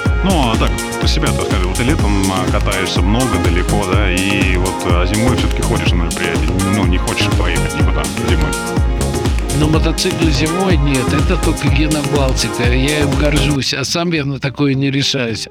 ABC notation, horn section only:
X:1
M:4/4
L:1/16
Q:"Swing 16ths" 1/4=124
K:Abmix
V:1 name="Horn section"
B2 z B6 z6 z | z6 A z3 A4 z2 | z16 | z6 A z6 z B2- |
B2 z B6 z6 z | z6 A z3 A4 z2 | z16 |]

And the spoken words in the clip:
Ну, а так, про себя ты расскажи. Вот ты летом а, катаешься много, далеко, да, и вот а зимой все-таки ходишь на мероприятие. Ну, не хочешь поехать никуда зимой. На мотоцикле зимой нет, это только Гена Балтика. Я им горжусь, а сам я на такое не решаюсь.